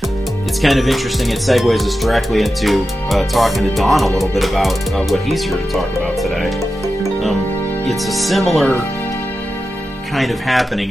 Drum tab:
HH |x---x---x---x---x---xxxxx---x---|x---x---x---x---x---x---x---o---|x---x---x---x---x---xxxxx---x---|--------------------------------|
CP |----------------x---------------|----------------x---------------|----------------x---------------|--------------------------------|

HH |--------------------------------|--------------------------------|
CP |--------------------------------|--------------------------------|